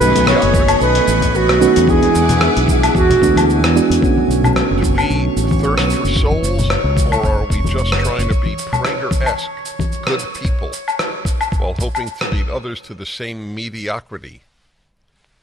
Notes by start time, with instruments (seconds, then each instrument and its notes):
Already playing: synth keys D#3 A3 B3 C#4 F#4, string machine A3 D#5 B5 C#6, flugelhorn B4, synth texture G#5 G#6
0.01 fretless electric bass B1, cabasa
0.15 closed hi-hat, low conga, cabasa
0.27 flugelhorn C#5, cross-stick, cabasa
0.42 fretless electric bass F#1, closed hi-hat
0.53 kick, high conga, cabasa
0.68 closed hi-hat, cabasa, low woodblock
0.81 fretless electric bass B1, flugelhorn B4, cabasa
0.95 closed hi-hat
1.08 fretless electric bass A1, cabasa
1.21 kick, closed hi-hat, high conga, cabasa
1.35 flugelhorn F#4, cabasa
1.49 fretless electric bass B1, cross-stick, closed hi-hat
1.60 synth keys D#3 A3 B3 C#4 F#4, cabasa
1.76 fretless electric bass E2, closed hi-hat, cabasa
1.87 synth keys E3 G#3 B3 D4 E4, string machine G#4 E5 F#5 D6, flugelhorn G#4, kick, cabasa
2.02 closed hi-hat, high conga
2.15 fretless electric bass E2, cabasa
2.29 closed hi-hat, low conga, cabasa
2.41 cross-stick, cabasa
2.57 fretless electric bass B1, closed hi-hat
2.68 kick, high conga, cabasa
2.83 closed hi-hat, cabasa, low woodblock
2.95 fretless electric bass E2, flugelhorn F#4, kick, cabasa
3.10 closed hi-hat, low conga
3.22 fretless electric bass D2, synth keys E3 G#3 B3 D4 F#4, kick, cabasa
3.36 closed hi-hat, high conga, cabasa, low woodblock
3.50 cabasa
3.63 fretless electric bass E2, cross-stick, closed hi-hat
3.75 synth keys E3 G#3 B3 D4 F#4, cabasa
3.90 fretless electric bass E2, closed hi-hat, cabasa
4.00 synth keys D3 A3 B3 C#4 F#4, synth texture C#5 C#6, kick, cabasa
4.17 high conga
4.28 fretless electric bass B1, cabasa
4.44 low conga, cabasa, low woodblock
4.56 cross-stick, cabasa
4.71 fretless electric bass F#1
4.83 kick, high conga, cabasa
4.98 cabasa, low woodblock
5.10 fretless electric bass B1, cabasa
5.37 fretless electric bass A1, cabasa
5.51 kick, high conga, cabasa
5.63 cabasa
5.77 fretless electric bass B1, cross-stick
5.90 cabasa
6.05 fretless electric bass F#1, cabasa
6.16 kick, cabasa
6.31 high conga
6.42 fretless electric bass F#1, cabasa
6.59 low conga, cabasa
6.70 cross-stick, cabasa
6.84 fretless electric bass C#2
6.97 kick, high conga, cabasa
7.12 cabasa, low woodblock
7.24 fretless electric bass F#1, kick, cabasa
7.50 fretless electric bass E1, kick, cabasa
7.64 high conga, cabasa
7.78 cabasa
7.92 fretless electric bass F#1, cross-stick
8.05 cabasa
8.18 fretless electric bass F#1, cabasa
8.31 kick, cabasa
8.46 high conga
8.58 cabasa
8.73 low conga, cabasa, low woodblock
8.85 cross-stick, cabasa
9.11 kick, high conga, cabasa
9.26 cabasa, low woodblock
9.38 cabasa
9.65 cabasa
9.79 kick, high conga, cabasa
9.92 cabasa
10.07 cross-stick
10.19 cabasa
10.34 cabasa
10.45 kick, cabasa
10.73 cabasa
10.88 cabasa, low woodblock
10.99 cross-stick, cabasa
11.25 kick, cabasa
11.41 cabasa, low woodblock
11.52 kick, cabasa
11.79 kick, cabasa
11.95 cabasa, low woodblock
12.07 cabasa
12.21 cross-stick
12.32 kick